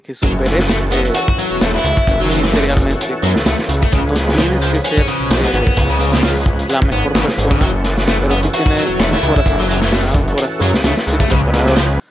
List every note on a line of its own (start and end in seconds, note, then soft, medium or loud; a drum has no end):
0.23 1.10 F#1 medium
0.23 3.89 E3 medium
0.23 0.32 F#3 medium
0.23 11.27 C#4 medium
0.23 3.89 F#4 medium
0.23 3.89 A4 medium
0.23 kick medium
0.23 closed hi-hat medium
0.46 snare soft
0.46 closed hi-hat medium
0.59 snare soft
0.68 0.78 A3 medium
0.68 snare loud
0.68 closed hi-hat medium
0.92 1.01 B3 medium
0.92 closed hi-hat medium
1.05 closed hi-hat soft
1.15 1.37 F#4 medium
1.15 closed hi-hat medium
1.28 kick medium
1.38 1.60 F#3 medium
1.38 closed hi-hat medium
1.51 1.59 E1 soft
1.61 1.78 E1 medium
1.61 1.70 A3 medium
1.61 snare loud
1.61 closed hi-hat medium
1.74 2.19 E4 medium
1.74 snare soft
1.84 1.93 C#2 loud
1.84 closed hi-hat medium
1.97 kick medium
2.07 2.95 F#1 loud
2.07 kick loud
2.07 closed hi-hat medium
2.20 2.29 F#3 medium
2.30 2.42 F#3 medium
2.30 closed hi-hat medium
2.43 2.52 E3 loud
2.43 snare soft
2.53 2.62 A3 medium
2.53 snare loud
2.53 open hi-hat medium
2.77 kick medium
2.77 closed hi-hat medium
2.91 closed hi-hat soft
3.01 closed hi-hat medium
3.23 3.35 F#2 medium
3.23 3.32 F#3 medium
3.23 closed hi-hat medium
3.36 3.44 C#2 soft
3.36 snare medium
3.46 3.55 C#2 medium
3.46 3.55 A3 medium
3.46 snare loud
3.46 closed hi-hat medium
3.59 snare medium
3.69 3.86 C#2 loud
3.69 closed hi-hat medium
3.82 3.91 A3 medium
3.82 kick medium
3.92 4.80 C#2 loud
3.92 4.01 C#3 medium
3.92 7.58 F3 medium
3.92 7.58 G#4 medium
3.92 7.58 B4 medium
3.92 kick loud
3.92 closed hi-hat medium
4.16 snare soft
4.16 closed hi-hat medium
4.29 snare soft
4.38 4.47 F3 medium
4.38 snare loud
4.38 closed hi-hat medium
4.62 4.71 F3 medium
4.62 closed hi-hat medium
4.75 closed hi-hat soft
4.84 5.07 C#4 medium
4.84 closed hi-hat medium
4.97 kick medium
5.08 5.30 C#3 medium
5.08 closed hi-hat medium
5.20 5.29 B1 soft
5.30 5.47 B1 medium
5.30 5.40 F3 medium
5.30 snare loud
5.30 closed hi-hat medium
5.43 5.88 B3 medium
5.43 snare soft
5.53 5.62 G#1 loud
5.53 closed hi-hat medium
5.67 kick medium
5.77 6.64 C#2 medium
5.77 kick loud
5.77 closed hi-hat medium
5.89 5.98 C#3 medium
6.00 6.11 C#3 medium
6.00 closed hi-hat medium
6.13 6.22 B2 loud
6.13 snare medium
6.23 6.32 F3 medium
6.23 snare loud
6.23 open hi-hat medium
6.46 kick medium
6.46 closed hi-hat medium
6.59 closed hi-hat soft
6.69 closed hi-hat medium
6.82 kick medium
6.92 7.04 G#1 medium
6.92 7.04 B3 loud
6.92 closed hi-hat medium
7.05 7.13 G#1 soft
7.15 7.24 G#1 medium
7.15 7.24 C#3 medium
7.15 snare loud
7.15 closed hi-hat medium
7.28 snare medium
7.38 7.55 G#1 loud
7.38 closed hi-hat medium
7.51 7.58 C#3 medium
7.51 kick loud
7.61 8.48 F#1 loud
7.61 11.27 E3 medium
7.61 7.70 F#3 medium
7.61 11.27 F#4 medium
7.61 11.27 A4 medium
7.61 kick loud
7.61 closed hi-hat medium
7.84 snare soft
7.84 closed hi-hat medium
7.97 snare soft
8.08 8.17 A3 medium
8.08 snare loud
8.08 closed hi-hat medium
8.31 8.40 B3 medium
8.31 closed hi-hat medium
8.43 closed hi-hat soft
8.54 8.76 F#4 medium
8.54 closed hi-hat medium
8.66 kick loud
8.77 8.99 F#3 medium
8.77 closed hi-hat medium
8.89 8.98 E1 soft
8.99 9.16 E1 medium
8.99 9.09 A3 medium
8.99 snare loud
8.99 closed hi-hat medium
9.13 9.58 E4 medium
9.13 snare soft
9.23 9.32 C#2 loud
9.23 closed hi-hat medium
9.36 kick medium
9.46 10.33 F#1 loud
9.46 kick loud
9.46 closed hi-hat medium
9.59 9.68 F#3 medium
9.69 9.81 F#3 medium
9.69 closed hi-hat medium
9.81 9.91 E3 loud
9.81 snare medium
9.92 10.01 A3 medium
9.92 snare loud
9.92 open hi-hat medium
10.14 kick loud
10.14 closed hi-hat medium
10.28 closed hi-hat soft
10.38 closed hi-hat medium
10.61 10.73 F#2 medium
10.61 10.70 F#3 medium
10.61 closed hi-hat medium
10.74 10.82 C#2 soft
10.74 snare medium
10.84 10.93 C#2 medium
10.84 10.94 A3 medium
10.84 snare loud
10.84 closed hi-hat medium
10.97 snare medium
11.07 11.24 C#2 loud
11.07 closed hi-hat medium
11.20 11.30 A3 medium
11.20 kick medium
11.30 12.00 C#2 loud
11.30 11.40 C#3 medium
11.30 12.00 F3 medium
11.30 12.00 C#4 medium
11.30 12.00 G#4 medium
11.30 12.00 B4 medium
11.30 kick loud
11.30 closed hi-hat medium
11.54 snare soft
11.54 closed hi-hat medium
11.66 snare soft
11.77 11.86 F3 medium
11.77 snare loud
11.77 closed hi-hat medium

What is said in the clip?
que superé eh, ministerialmente, que no tienes que ser... Eh, la mejor persona, pero sí tener un corazón apasionado, un corazón listo y preparado